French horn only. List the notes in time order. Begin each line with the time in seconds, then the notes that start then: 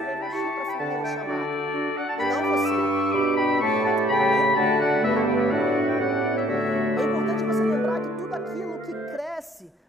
0.33 E4
1.27 D4
1.74 D4
2.21 D4
3.15 D4
3.61 A3
4.56 A3
5.04 B3
5.51 D4
6.00 C#4
6.24 B3
6.48 A3
6.98 A3
8.44 A3
8.91 A3